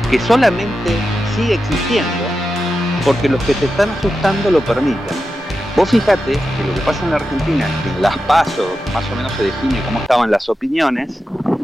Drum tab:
CC |x---x---x---x---|x-x-x-x-x-x-x-x-|x-x-x-x-x-x-x-x-|
SD |--------o-----o-|--------o-------|--------o-o-----|
FT |---------------o|----------------|----------------|
BD |o---o---o-------|o--o------o---o-|o--o------o---o-|